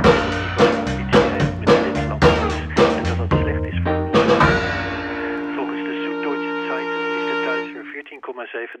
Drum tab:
CC |x---------------|----------------|x---------------|----------------|
HH |-xx-xxx-x-x-x-x-|xxx-xxx---------|----------------|----------------|
SD |o---o---o---o---|o---o---------oo|----------------|----------------|
FT |----------------|----------------|o---------------|----------------|
BD |o-------o-o-----|o-------o-------|o---------------|----------------|